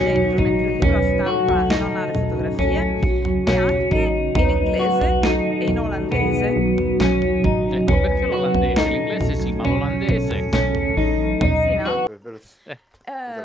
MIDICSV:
0, 0, Header, 1, 7, 480
1, 0, Start_track
1, 0, Tempo, 882353
1, 448, Time_signature, 4, 2, 24, 8
1, 6566, End_track
2, 0, Start_track
2, 0, Title_t, "Celesta"
2, 0, Program_c, 0, 8
2, 2417, Note_on_c, 0, 73, 69
2, 3268, Note_off_c, 0, 73, 0
2, 6566, End_track
3, 0, Start_track
3, 0, Title_t, "Soft synth lead"
3, 0, Program_c, 1, 80
3, 0, Note_on_c, 1, 66, 86
3, 454, Note_on_c, 1, 71, 92
3, 462, Note_off_c, 1, 66, 0
3, 696, Note_on_c, 1, 69, 98
3, 704, Note_off_c, 1, 71, 0
3, 1411, Note_off_c, 1, 69, 0
3, 1414, Note_on_c, 1, 69, 79
3, 1650, Note_on_c, 1, 66, 97
3, 1658, Note_off_c, 1, 69, 0
3, 2376, Note_on_c, 1, 71, 94
3, 2384, Note_off_c, 1, 66, 0
3, 2856, Note_on_c, 1, 69, 85
3, 2864, Note_off_c, 1, 71, 0
3, 3337, Note_on_c, 1, 68, 84
3, 3345, Note_off_c, 1, 69, 0
3, 3580, Note_on_c, 1, 66, 97
3, 3588, Note_off_c, 1, 68, 0
3, 4300, Note_on_c, 1, 71, 98
3, 4308, Note_off_c, 1, 66, 0
3, 4779, Note_on_c, 1, 69, 93
3, 4787, Note_off_c, 1, 71, 0
3, 5253, Note_off_c, 1, 69, 0
3, 5255, Note_on_c, 1, 73, 90
3, 5497, Note_on_c, 1, 69, 107
3, 5505, Note_off_c, 1, 73, 0
3, 6218, Note_on_c, 1, 75, 114
3, 6226, Note_off_c, 1, 69, 0
3, 6457, Note_on_c, 1, 71, 105
3, 6465, Note_off_c, 1, 75, 0
3, 6566, Note_off_c, 1, 71, 0
3, 6566, End_track
4, 0, Start_track
4, 0, Title_t, "Clean electric guitar"
4, 0, Program_c, 2, 27
4, 0, Note_on_c, 2, 61, 77
4, 207, Note_off_c, 2, 61, 0
4, 209, Note_on_c, 2, 63, 65
4, 447, Note_off_c, 2, 63, 0
4, 449, Note_on_c, 2, 61, 81
4, 687, Note_on_c, 2, 66, 70
4, 688, Note_off_c, 2, 61, 0
4, 927, Note_off_c, 2, 66, 0
4, 927, Note_on_c, 2, 63, 72
4, 1406, Note_off_c, 2, 63, 0
4, 1408, Note_on_c, 2, 61, 66
4, 1880, Note_off_c, 2, 61, 0
4, 1887, Note_on_c, 2, 61, 72
4, 2126, Note_off_c, 2, 61, 0
4, 2128, Note_on_c, 2, 63, 65
4, 2361, Note_off_c, 2, 63, 0
4, 2368, Note_on_c, 2, 63, 78
4, 2608, Note_off_c, 2, 63, 0
4, 2608, Note_on_c, 2, 66, 69
4, 2847, Note_on_c, 2, 63, 75
4, 2848, Note_off_c, 2, 66, 0
4, 3324, Note_off_c, 2, 63, 0
4, 3326, Note_on_c, 2, 59, 69
4, 3806, Note_off_c, 2, 59, 0
4, 3808, Note_on_c, 2, 61, 76
4, 4046, Note_off_c, 2, 61, 0
4, 4049, Note_on_c, 2, 63, 62
4, 4286, Note_off_c, 2, 63, 0
4, 4289, Note_on_c, 2, 61, 75
4, 4527, Note_on_c, 2, 66, 66
4, 4528, Note_off_c, 2, 61, 0
4, 4767, Note_off_c, 2, 66, 0
4, 4769, Note_on_c, 2, 63, 70
4, 5246, Note_off_c, 2, 63, 0
4, 5248, Note_on_c, 2, 61, 76
4, 5722, Note_off_c, 2, 61, 0
4, 5729, Note_on_c, 2, 61, 74
4, 5967, Note_off_c, 2, 61, 0
4, 5970, Note_on_c, 2, 63, 63
4, 6203, Note_off_c, 2, 63, 0
4, 6210, Note_on_c, 2, 63, 80
4, 6448, Note_on_c, 2, 66, 67
4, 6449, Note_off_c, 2, 63, 0
4, 6566, Note_off_c, 2, 66, 0
4, 6566, End_track
5, 0, Start_track
5, 0, Title_t, "Ambient pad"
5, 0, Program_c, 3, 92
5, 0, Note_on_c, 3, 47, 76
5, 0, Note_on_c, 3, 51, 69
5, 0, Note_on_c, 3, 54, 67
5, 0, Note_on_c, 3, 63, 66
5, 0, Note_on_c, 3, 66, 90
5, 426, Note_off_c, 3, 63, 0
5, 427, Note_off_c, 3, 47, 0
5, 427, Note_off_c, 3, 51, 0
5, 428, Note_off_c, 3, 66, 0
5, 448, Note_on_c, 3, 66, 81
5, 449, Note_on_c, 3, 49, 73
5, 449, Note_on_c, 3, 61, 72
5, 451, Note_on_c, 3, 45, 81
5, 2349, Note_off_c, 3, 49, 0
5, 2349, Note_off_c, 3, 61, 0
5, 2350, Note_off_c, 3, 45, 0
5, 2368, Note_on_c, 3, 47, 74
5, 2368, Note_on_c, 3, 51, 67
5, 2368, Note_on_c, 3, 63, 75
5, 3318, Note_off_c, 3, 63, 0
5, 3326, Note_on_c, 3, 61, 69
5, 4266, Note_off_c, 3, 66, 0
5, 4268, Note_off_c, 3, 47, 0
5, 4269, Note_off_c, 3, 51, 0
5, 4277, Note_off_c, 3, 61, 0
5, 4285, Note_on_c, 3, 66, 85
5, 4286, Note_on_c, 3, 45, 72
5, 4287, Note_on_c, 3, 61, 74
5, 4288, Note_on_c, 3, 49, 68
5, 5237, Note_off_c, 3, 66, 0
5, 5249, Note_on_c, 3, 52, 84
5, 6188, Note_off_c, 3, 45, 0
5, 6188, Note_off_c, 3, 61, 0
5, 6189, Note_off_c, 3, 49, 0
5, 6198, Note_off_c, 3, 52, 0
5, 6210, Note_on_c, 3, 51, 68
5, 6211, Note_on_c, 3, 63, 72
5, 6211, Note_on_c, 3, 66, 86
5, 6212, Note_on_c, 3, 47, 75
5, 6566, Note_off_c, 3, 47, 0
5, 6566, Note_off_c, 3, 51, 0
5, 6566, Note_off_c, 3, 54, 0
5, 6566, Note_off_c, 3, 63, 0
5, 6566, Note_off_c, 3, 66, 0
5, 6566, End_track
6, 0, Start_track
6, 0, Title_t, "Analog synth bass"
6, 0, Program_c, 4, 38
6, 0, Note_on_c, 4, 35, 91
6, 178, Note_off_c, 4, 35, 0
6, 209, Note_on_c, 4, 33, 82
6, 419, Note_off_c, 4, 33, 0
6, 447, Note_on_c, 4, 35, 102
6, 658, Note_off_c, 4, 35, 0
6, 808, Note_on_c, 4, 35, 90
6, 1019, Note_off_c, 4, 35, 0
6, 1168, Note_on_c, 4, 35, 89
6, 1379, Note_off_c, 4, 35, 0
6, 1408, Note_on_c, 4, 35, 85
6, 1619, Note_off_c, 4, 35, 0
6, 1646, Note_on_c, 4, 35, 99
6, 1858, Note_off_c, 4, 35, 0
6, 1889, Note_on_c, 4, 35, 98
6, 2100, Note_off_c, 4, 35, 0
6, 2128, Note_on_c, 4, 33, 97
6, 2339, Note_off_c, 4, 33, 0
6, 2368, Note_on_c, 4, 35, 101
6, 2579, Note_off_c, 4, 35, 0
6, 2728, Note_on_c, 4, 35, 102
6, 2939, Note_off_c, 4, 35, 0
6, 3089, Note_on_c, 4, 35, 98
6, 3299, Note_off_c, 4, 35, 0
6, 3329, Note_on_c, 4, 35, 90
6, 3540, Note_off_c, 4, 35, 0
6, 3570, Note_on_c, 4, 35, 95
6, 3780, Note_off_c, 4, 35, 0
6, 3811, Note_on_c, 4, 35, 94
6, 4020, Note_off_c, 4, 35, 0
6, 4048, Note_on_c, 4, 33, 83
6, 4259, Note_off_c, 4, 33, 0
6, 4288, Note_on_c, 4, 35, 97
6, 4499, Note_off_c, 4, 35, 0
6, 4648, Note_on_c, 4, 35, 92
6, 4859, Note_off_c, 4, 35, 0
6, 5008, Note_on_c, 4, 35, 94
6, 5219, Note_off_c, 4, 35, 0
6, 5250, Note_on_c, 4, 35, 90
6, 5460, Note_off_c, 4, 35, 0
6, 5488, Note_on_c, 4, 35, 96
6, 5699, Note_off_c, 4, 35, 0
6, 5729, Note_on_c, 4, 35, 96
6, 5940, Note_off_c, 4, 35, 0
6, 5967, Note_on_c, 4, 33, 102
6, 6179, Note_off_c, 4, 33, 0
6, 6207, Note_on_c, 4, 35, 103
6, 6418, Note_off_c, 4, 35, 0
6, 6566, End_track
7, 0, Start_track
7, 0, Title_t, "Drums"
7, 86, Note_on_c, 9, 43, 52
7, 141, Note_off_c, 9, 43, 0
7, 208, Note_on_c, 9, 36, 73
7, 262, Note_off_c, 9, 36, 0
7, 447, Note_on_c, 9, 36, 88
7, 447, Note_on_c, 9, 43, 105
7, 501, Note_off_c, 9, 36, 0
7, 501, Note_off_c, 9, 43, 0
7, 808, Note_on_c, 9, 43, 60
7, 862, Note_off_c, 9, 43, 0
7, 926, Note_on_c, 9, 38, 104
7, 981, Note_off_c, 9, 38, 0
7, 1167, Note_on_c, 9, 43, 62
7, 1222, Note_off_c, 9, 43, 0
7, 1408, Note_on_c, 9, 43, 65
7, 1462, Note_off_c, 9, 43, 0
7, 1647, Note_on_c, 9, 36, 88
7, 1701, Note_off_c, 9, 36, 0
7, 1768, Note_on_c, 9, 43, 57
7, 1822, Note_off_c, 9, 43, 0
7, 1889, Note_on_c, 9, 38, 90
7, 1943, Note_off_c, 9, 38, 0
7, 2008, Note_on_c, 9, 43, 51
7, 2062, Note_off_c, 9, 43, 0
7, 2128, Note_on_c, 9, 36, 73
7, 2183, Note_off_c, 9, 36, 0
7, 2368, Note_on_c, 9, 36, 96
7, 2368, Note_on_c, 9, 43, 109
7, 2422, Note_off_c, 9, 36, 0
7, 2422, Note_off_c, 9, 43, 0
7, 2728, Note_on_c, 9, 43, 57
7, 2782, Note_off_c, 9, 43, 0
7, 2847, Note_on_c, 9, 38, 103
7, 2901, Note_off_c, 9, 38, 0
7, 3088, Note_on_c, 9, 43, 56
7, 3142, Note_off_c, 9, 43, 0
7, 3328, Note_on_c, 9, 43, 61
7, 3383, Note_off_c, 9, 43, 0
7, 3688, Note_on_c, 9, 43, 55
7, 3743, Note_off_c, 9, 43, 0
7, 3808, Note_on_c, 9, 38, 91
7, 3863, Note_off_c, 9, 38, 0
7, 3927, Note_on_c, 9, 43, 50
7, 3982, Note_off_c, 9, 43, 0
7, 4049, Note_on_c, 9, 36, 75
7, 4103, Note_off_c, 9, 36, 0
7, 4288, Note_on_c, 9, 36, 98
7, 4288, Note_on_c, 9, 43, 107
7, 4342, Note_off_c, 9, 36, 0
7, 4343, Note_off_c, 9, 43, 0
7, 4649, Note_on_c, 9, 43, 61
7, 4703, Note_off_c, 9, 43, 0
7, 4767, Note_on_c, 9, 38, 103
7, 4822, Note_off_c, 9, 38, 0
7, 5008, Note_on_c, 9, 43, 57
7, 5063, Note_off_c, 9, 43, 0
7, 5249, Note_on_c, 9, 43, 62
7, 5303, Note_off_c, 9, 43, 0
7, 5487, Note_on_c, 9, 36, 86
7, 5541, Note_off_c, 9, 36, 0
7, 5607, Note_on_c, 9, 43, 58
7, 5662, Note_off_c, 9, 43, 0
7, 5727, Note_on_c, 9, 38, 88
7, 5782, Note_off_c, 9, 38, 0
7, 5846, Note_on_c, 9, 43, 56
7, 5901, Note_off_c, 9, 43, 0
7, 6207, Note_on_c, 9, 36, 97
7, 6207, Note_on_c, 9, 43, 106
7, 6262, Note_off_c, 9, 36, 0
7, 6262, Note_off_c, 9, 43, 0
7, 6566, End_track
0, 0, End_of_file